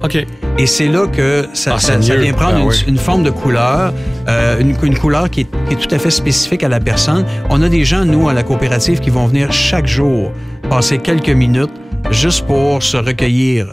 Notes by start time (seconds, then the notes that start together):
Already playing: A#1 C3 D#3 G3 A#3 D4
0.42 C2 C3 D#3 G3 A#3 D4
0.56 A#3 A#4
0.86 C3 D#3 G3 A#3 D4 A#4
1.06 C2
1.70 G1
1.83 A1 C3 E3 G3 A3 C4 D4 D5
2.33 G1 C4 C5
2.97 A1 E3 G3 A3 B3 C4
3.10 E2 A3 A4
3.41 E3 G3 A3 B3 C4 A4
3.74 C2
4.06 B1
4.36 C2 C3 D#3 G3 A#3 D4 D5
4.89 A#1 C4 C5
5.53 C2 C3 D#3 G3 A#3 D4
5.67 A#3 A#4
5.97 C3 D#3 G3 A#3 D4 A#4
6.17 C2
6.81 G1
6.93 A1 C3 E3 G3 A3 C4 D4 D5
7.45 G1 C4 C5
8.07 A1 E3 G3 A3 B3 C4
8.21 E2 A3 A4
8.52 E3 G3 A3 B3 C4 A4
8.85 C2
9.17 B1
9.47 C2 C3 D#3 G3 A#3 D4 D5
10.00 A#1 C4 C5
10.63 C2 C3 D#3 G3 A#3 D4
10.77 A#3 A#4
11.07 C3 D#3 G3 A#3 D4 A#4
11.28 C2
11.92 G1
12.04 A1 C3 E3 G3 A3 C4 D4 D5
12.54 G1 C4 C5
13.18 A1 E3 G3 A3 B3 C4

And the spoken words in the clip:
OK. Et c'est là que ça, ah, ça, vient prendre ah, une, forme de couleur, euh, une, une, couleur qui est, qui est, tout à fait spécifique à la personne. On a des gens, nous, à la coopérative, qui vont venir chaque jour passer quelques minutes juste pour se recueillir.